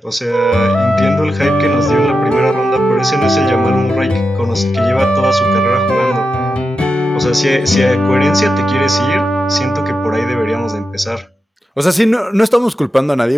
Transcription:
0, 0, Header, 1, 3, 480
1, 0, Start_track
1, 0, Key_signature, 1, "major"
1, 0, Tempo, 446429
1, 566, Time_signature, 4, 2, 24, 8
1, 13860, End_track
2, 0, Start_track
2, 0, Title_t, "Trumpet"
2, 0, Program_c, 0, 56
2, 342, Note_on_c, 0, 71, 52
2, 575, Note_on_c, 0, 74, 60
2, 591, Note_off_c, 0, 71, 0
2, 806, Note_on_c, 0, 76, 68
2, 822, Note_off_c, 0, 74, 0
2, 1284, Note_off_c, 0, 76, 0
2, 1539, Note_on_c, 0, 74, 69
2, 2013, Note_on_c, 0, 69, 65
2, 2029, Note_off_c, 0, 74, 0
2, 2253, Note_on_c, 0, 67, 58
2, 2269, Note_off_c, 0, 69, 0
2, 2479, Note_on_c, 0, 69, 66
2, 2495, Note_off_c, 0, 67, 0
2, 2719, Note_off_c, 0, 69, 0
2, 2726, Note_on_c, 0, 67, 57
2, 2973, Note_on_c, 0, 69, 58
2, 2989, Note_off_c, 0, 67, 0
2, 3213, Note_on_c, 0, 67, 59
2, 3229, Note_off_c, 0, 69, 0
2, 4165, Note_off_c, 0, 67, 0
2, 5124, Note_on_c, 0, 76, 67
2, 5345, Note_off_c, 0, 76, 0
2, 5375, Note_on_c, 0, 74, 74
2, 5591, Note_off_c, 0, 74, 0
2, 5619, Note_on_c, 0, 74, 82
2, 6342, Note_on_c, 0, 72, 73
2, 6358, Note_off_c, 0, 74, 0
2, 6581, Note_on_c, 0, 67, 60
2, 6597, Note_off_c, 0, 72, 0
2, 7052, Note_off_c, 0, 67, 0
2, 8259, Note_on_c, 0, 62, 64
2, 11768, Note_off_c, 0, 62, 0
2, 13860, End_track
3, 0, Start_track
3, 0, Title_t, "Steel-string acoustic guitar"
3, 0, Program_c, 1, 25
3, 559, Note_on_c, 1, 43, 51
3, 570, Note_on_c, 1, 71, 48
3, 1044, Note_on_c, 1, 55, 43
3, 1531, Note_on_c, 1, 50, 49
3, 1539, Note_on_c, 1, 62, 45
3, 1772, Note_on_c, 1, 59, 39
3, 1998, Note_off_c, 1, 43, 0
3, 2004, Note_on_c, 1, 45, 41
3, 2230, Note_off_c, 1, 45, 0
3, 2234, Note_on_c, 1, 47, 37
3, 2454, Note_off_c, 1, 71, 0
3, 2457, Note_off_c, 1, 50, 0
3, 2457, Note_off_c, 1, 59, 0
3, 2477, Note_off_c, 1, 47, 0
3, 2485, Note_on_c, 1, 48, 48
3, 2487, Note_off_c, 1, 62, 0
3, 2490, Note_on_c, 1, 67, 48
3, 2957, Note_off_c, 1, 55, 0
3, 2961, Note_on_c, 1, 55, 45
3, 3441, Note_off_c, 1, 48, 0
3, 3451, Note_on_c, 1, 43, 51
3, 3459, Note_on_c, 1, 64, 49
3, 3700, Note_on_c, 1, 60, 40
3, 3916, Note_off_c, 1, 55, 0
3, 3920, Note_on_c, 1, 55, 45
3, 4169, Note_off_c, 1, 64, 0
3, 4186, Note_on_c, 1, 64, 38
3, 4380, Note_off_c, 1, 60, 0
3, 4383, Note_off_c, 1, 64, 0
3, 4392, Note_off_c, 1, 43, 0
3, 4405, Note_on_c, 1, 43, 57
3, 4409, Note_off_c, 1, 67, 0
3, 4414, Note_on_c, 1, 71, 47
3, 4884, Note_off_c, 1, 55, 0
3, 4888, Note_on_c, 1, 55, 44
3, 5335, Note_off_c, 1, 55, 0
3, 5338, Note_off_c, 1, 71, 0
3, 5351, Note_off_c, 1, 43, 0
3, 5364, Note_on_c, 1, 43, 59
3, 5378, Note_on_c, 1, 71, 54
3, 5851, Note_on_c, 1, 55, 45
3, 6297, Note_off_c, 1, 55, 0
3, 6301, Note_off_c, 1, 71, 0
3, 6321, Note_on_c, 1, 48, 53
3, 6323, Note_off_c, 1, 43, 0
3, 6329, Note_on_c, 1, 67, 53
3, 6810, Note_on_c, 1, 47, 45
3, 7037, Note_off_c, 1, 48, 0
3, 7046, Note_off_c, 1, 47, 0
3, 7051, Note_on_c, 1, 48, 45
3, 7285, Note_off_c, 1, 67, 0
3, 7286, Note_off_c, 1, 48, 0
3, 7291, Note_on_c, 1, 50, 54
3, 7295, Note_on_c, 1, 54, 48
3, 7310, Note_on_c, 1, 62, 48
3, 7320, Note_on_c, 1, 66, 48
3, 7328, Note_on_c, 1, 69, 51
3, 7752, Note_off_c, 1, 54, 0
3, 7765, Note_on_c, 1, 54, 48
3, 8216, Note_off_c, 1, 54, 0
3, 8219, Note_off_c, 1, 50, 0
3, 8229, Note_off_c, 1, 62, 0
3, 8234, Note_off_c, 1, 66, 0
3, 8238, Note_off_c, 1, 69, 0
3, 8239, Note_on_c, 1, 43, 48
3, 8262, Note_on_c, 1, 55, 44
3, 8281, Note_on_c, 1, 59, 45
3, 8300, Note_on_c, 1, 62, 43
3, 8325, Note_on_c, 1, 71, 40
3, 12002, Note_off_c, 1, 43, 0
3, 12025, Note_off_c, 1, 55, 0
3, 12045, Note_off_c, 1, 59, 0
3, 12063, Note_off_c, 1, 62, 0
3, 12088, Note_off_c, 1, 71, 0
3, 13860, End_track
0, 0, End_of_file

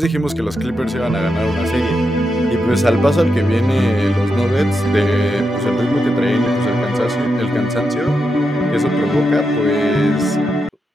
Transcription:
0, 0, Header, 1, 4, 480
1, 0, Start_track
1, 0, Tempo, 535714
1, 33, Time_signature, 5, 2, 24, 8
1, 9576, End_track
2, 0, Start_track
2, 0, Title_t, "Ambient pad"
2, 0, Program_c, 0, 92
2, 36, Note_on_c, 0, 71, 57
2, 43, Note_on_c, 0, 59, 60
2, 43, Note_on_c, 0, 64, 58
2, 44, Note_on_c, 0, 69, 58
2, 2399, Note_off_c, 0, 71, 0
2, 2402, Note_off_c, 0, 64, 0
2, 2403, Note_off_c, 0, 69, 0
2, 2424, Note_on_c, 0, 74, 62
2, 2432, Note_on_c, 0, 62, 59
2, 2432, Note_on_c, 0, 67, 60
2, 4802, Note_off_c, 0, 59, 0
2, 4833, Note_off_c, 0, 67, 0
2, 4834, Note_on_c, 0, 66, 60
2, 4835, Note_on_c, 0, 59, 61
2, 7199, Note_off_c, 0, 59, 0
2, 7210, Note_off_c, 0, 62, 0
2, 7221, Note_on_c, 0, 62, 60
2, 7226, Note_on_c, 0, 76, 60
2, 7229, Note_off_c, 0, 74, 0
2, 7229, Note_on_c, 0, 57, 61
2, 9576, Note_off_c, 0, 57, 0
2, 9576, Note_off_c, 0, 62, 0
2, 9576, Note_off_c, 0, 66, 0
2, 9576, Note_off_c, 0, 76, 0
2, 9576, End_track
3, 0, Start_track
3, 0, Title_t, "Synth arpeggio sound"
3, 0, Program_c, 1, 84
3, 29, Note_on_c, 1, 52, 67
3, 174, Note_off_c, 1, 52, 0
3, 269, Note_on_c, 1, 64, 44
3, 414, Note_off_c, 1, 64, 0
3, 508, Note_on_c, 1, 57, 52
3, 653, Note_off_c, 1, 57, 0
3, 748, Note_on_c, 1, 57, 44
3, 894, Note_off_c, 1, 57, 0
3, 985, Note_on_c, 1, 52, 63
3, 1131, Note_off_c, 1, 52, 0
3, 1470, Note_on_c, 1, 64, 44
3, 1615, Note_off_c, 1, 64, 0
3, 1709, Note_on_c, 1, 52, 66
3, 1854, Note_off_c, 1, 52, 0
3, 1950, Note_on_c, 1, 57, 56
3, 2095, Note_off_c, 1, 57, 0
3, 2190, Note_on_c, 1, 57, 50
3, 2335, Note_off_c, 1, 57, 0
3, 2435, Note_on_c, 1, 55, 70
3, 2579, Note_off_c, 1, 55, 0
3, 2670, Note_on_c, 1, 67, 47
3, 2815, Note_off_c, 1, 67, 0
3, 2913, Note_on_c, 1, 59, 48
3, 3057, Note_off_c, 1, 59, 0
3, 3152, Note_on_c, 1, 59, 48
3, 3296, Note_off_c, 1, 59, 0
3, 3390, Note_on_c, 1, 55, 70
3, 3535, Note_off_c, 1, 55, 0
3, 3863, Note_on_c, 1, 67, 48
3, 4010, Note_off_c, 1, 67, 0
3, 4114, Note_on_c, 1, 55, 71
3, 4258, Note_off_c, 1, 55, 0
3, 4352, Note_on_c, 1, 59, 55
3, 4496, Note_off_c, 1, 59, 0
3, 4595, Note_on_c, 1, 59, 57
3, 4739, Note_off_c, 1, 59, 0
3, 4833, Note_on_c, 1, 59, 70
3, 4977, Note_off_c, 1, 59, 0
3, 5069, Note_on_c, 1, 71, 52
3, 5214, Note_off_c, 1, 71, 0
3, 5300, Note_on_c, 1, 62, 54
3, 5448, Note_off_c, 1, 62, 0
3, 5551, Note_on_c, 1, 62, 50
3, 5696, Note_off_c, 1, 62, 0
3, 5789, Note_on_c, 1, 59, 73
3, 5934, Note_off_c, 1, 59, 0
3, 6268, Note_on_c, 1, 71, 45
3, 6413, Note_off_c, 1, 71, 0
3, 6509, Note_on_c, 1, 59, 73
3, 6655, Note_off_c, 1, 59, 0
3, 6746, Note_on_c, 1, 62, 55
3, 6892, Note_off_c, 1, 62, 0
3, 6989, Note_on_c, 1, 62, 56
3, 7135, Note_off_c, 1, 62, 0
3, 7233, Note_on_c, 1, 50, 73
3, 7377, Note_off_c, 1, 50, 0
3, 7479, Note_on_c, 1, 62, 50
3, 7621, Note_off_c, 1, 62, 0
3, 7713, Note_on_c, 1, 54, 52
3, 7857, Note_off_c, 1, 54, 0
3, 7948, Note_on_c, 1, 54, 52
3, 8093, Note_off_c, 1, 54, 0
3, 8191, Note_on_c, 1, 50, 69
3, 8336, Note_off_c, 1, 50, 0
3, 8680, Note_on_c, 1, 62, 45
3, 8822, Note_off_c, 1, 62, 0
3, 8917, Note_on_c, 1, 50, 68
3, 9060, Note_off_c, 1, 50, 0
3, 9158, Note_on_c, 1, 54, 56
3, 9301, Note_off_c, 1, 54, 0
3, 9394, Note_on_c, 1, 54, 52
3, 9538, Note_off_c, 1, 54, 0
3, 9576, End_track
4, 0, Start_track
4, 0, Title_t, "Cello section"
4, 0, Program_c, 2, 48
4, 31, Note_on_c, 2, 40, 38
4, 2396, Note_off_c, 2, 40, 0
4, 2432, Note_on_c, 2, 43, 42
4, 4797, Note_off_c, 2, 43, 0
4, 4831, Note_on_c, 2, 47, 50
4, 7230, Note_on_c, 2, 50, 52
4, 7232, Note_off_c, 2, 47, 0
4, 9417, Note_off_c, 2, 50, 0
4, 9576, End_track
0, 0, End_of_file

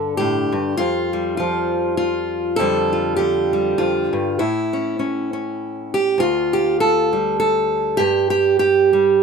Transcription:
0, 0, Header, 1, 2, 480
1, 0, Start_track
1, 0, Key_signature, -1, "minor"
1, 0, Tempo, 600601
1, 631, Time_signature, 3, 2, 24, 8
1, 7372, End_track
2, 0, Start_track
2, 0, Title_t, "Steel-string acoustic guitar"
2, 0, Program_c, 0, 25
2, 0, Note_on_c, 0, 43, 78
2, 0, Note_on_c, 0, 50, 64
2, 0, Note_on_c, 0, 62, 43
2, 0, Note_on_c, 0, 69, 116
2, 135, Note_off_c, 0, 69, 0
2, 139, Note_on_c, 0, 67, 93
2, 158, Note_on_c, 0, 45, 59
2, 409, Note_off_c, 0, 43, 0
2, 419, Note_on_c, 0, 43, 65
2, 421, Note_off_c, 0, 45, 0
2, 610, Note_off_c, 0, 62, 0
2, 619, Note_on_c, 0, 65, 103
2, 625, Note_off_c, 0, 67, 0
2, 627, Note_off_c, 0, 43, 0
2, 630, Note_on_c, 0, 41, 79
2, 636, Note_off_c, 0, 50, 0
2, 905, Note_on_c, 0, 55, 47
2, 1087, Note_off_c, 0, 65, 0
2, 1097, Note_on_c, 0, 65, 79
2, 1116, Note_on_c, 0, 53, 63
2, 1568, Note_off_c, 0, 65, 0
2, 1577, Note_on_c, 0, 65, 84
2, 2044, Note_off_c, 0, 41, 0
2, 2048, Note_off_c, 0, 53, 0
2, 2048, Note_on_c, 0, 69, 105
2, 2064, Note_off_c, 0, 65, 0
2, 2068, Note_on_c, 0, 41, 84
2, 2070, Note_off_c, 0, 55, 0
2, 2076, Note_on_c, 0, 50, 51
2, 2080, Note_on_c, 0, 55, 52
2, 2087, Note_on_c, 0, 65, 51
2, 2329, Note_off_c, 0, 65, 0
2, 2339, Note_on_c, 0, 65, 53
2, 2526, Note_off_c, 0, 69, 0
2, 2529, Note_on_c, 0, 67, 89
2, 2536, Note_off_c, 0, 50, 0
2, 2546, Note_on_c, 0, 50, 63
2, 2812, Note_off_c, 0, 55, 0
2, 2821, Note_on_c, 0, 55, 48
2, 3010, Note_off_c, 0, 65, 0
2, 3013, Note_off_c, 0, 41, 0
2, 3021, Note_on_c, 0, 41, 60
2, 3022, Note_on_c, 0, 65, 81
2, 3293, Note_off_c, 0, 41, 0
2, 3299, Note_on_c, 0, 43, 65
2, 3500, Note_off_c, 0, 67, 0
2, 3505, Note_off_c, 0, 65, 0
2, 3508, Note_off_c, 0, 50, 0
2, 3508, Note_on_c, 0, 45, 75
2, 3510, Note_on_c, 0, 64, 79
2, 3511, Note_off_c, 0, 43, 0
2, 3512, Note_off_c, 0, 55, 0
2, 3782, Note_on_c, 0, 61, 46
2, 3981, Note_off_c, 0, 61, 0
2, 3991, Note_on_c, 0, 61, 61
2, 4252, Note_off_c, 0, 61, 0
2, 4261, Note_on_c, 0, 61, 48
2, 4735, Note_off_c, 0, 64, 0
2, 4747, Note_on_c, 0, 67, 94
2, 4927, Note_off_c, 0, 61, 0
2, 4938, Note_on_c, 0, 38, 74
2, 4949, Note_off_c, 0, 45, 0
2, 4955, Note_off_c, 0, 67, 0
2, 4955, Note_on_c, 0, 65, 93
2, 5221, Note_on_c, 0, 67, 83
2, 5432, Note_off_c, 0, 67, 0
2, 5437, Note_on_c, 0, 69, 87
2, 5696, Note_on_c, 0, 55, 42
2, 5699, Note_off_c, 0, 65, 0
2, 5902, Note_off_c, 0, 69, 0
2, 5911, Note_on_c, 0, 69, 87
2, 6370, Note_on_c, 0, 67, 103
2, 6384, Note_off_c, 0, 38, 0
2, 6388, Note_on_c, 0, 43, 74
2, 6391, Note_off_c, 0, 69, 0
2, 6625, Note_off_c, 0, 67, 0
2, 6635, Note_on_c, 0, 67, 91
2, 6859, Note_off_c, 0, 67, 0
2, 6868, Note_on_c, 0, 67, 84
2, 7134, Note_off_c, 0, 55, 0
2, 7137, Note_on_c, 0, 55, 49
2, 7372, Note_off_c, 0, 43, 0
2, 7372, Note_off_c, 0, 55, 0
2, 7372, Note_off_c, 0, 67, 0
2, 7372, End_track
0, 0, End_of_file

